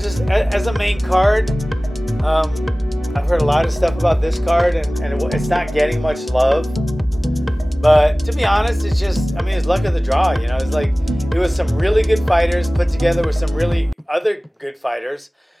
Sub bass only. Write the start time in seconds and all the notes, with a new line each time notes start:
Already playing: B1
1.48 F#1
2.44 B1
3.16 B1
5.31 F#1
6.28 B1
7.00 C#2
9.16 G#1
10.12 C#2
10.84 C#2
13.00 G#1